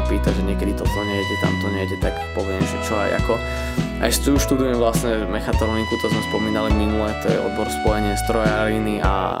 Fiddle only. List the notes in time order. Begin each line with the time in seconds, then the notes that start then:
Already playing: D#4
0.85 B5
2.02 G5
2.21 E5
2.41 E5
2.61 E5
5.53 B5
6.70 A5
6.90 E5
7.09 E5
7.29 F#5